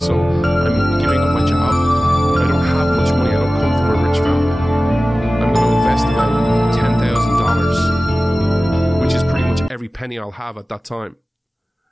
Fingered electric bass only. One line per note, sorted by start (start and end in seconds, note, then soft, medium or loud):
0.11 0.39 F1 medium
0.43 0.71 F1 medium
0.74 1.02 G1 medium
1.06 1.35 F1 loud
1.38 1.67 F1 loud
1.71 1.99 F1 loud
2.02 2.30 F1 loud
2.35 2.63 F1 medium
2.66 2.94 F1 medium
2.98 3.26 F1 loud
3.30 3.58 G1 medium
3.62 3.90 F1 loud
3.94 4.22 F1 loud
4.27 4.54 F1 medium
4.59 4.87 F1 medium
4.91 5.18 A#1 loud
5.23 5.50 A#1 medium
5.54 5.82 A#1 loud
5.86 6.14 C2 medium
6.18 6.46 A#1 loud
6.50 6.78 A#1 loud
6.82 7.10 A#1 loud
7.13 7.41 A#1 medium
7.45 7.73 F1 loud
7.77 8.05 F1 medium
8.09 8.37 F1 loud
8.40 8.69 G1 medium
8.72 9.00 F1 loud
9.04 9.32 F1 medium
9.36 9.64 F1 medium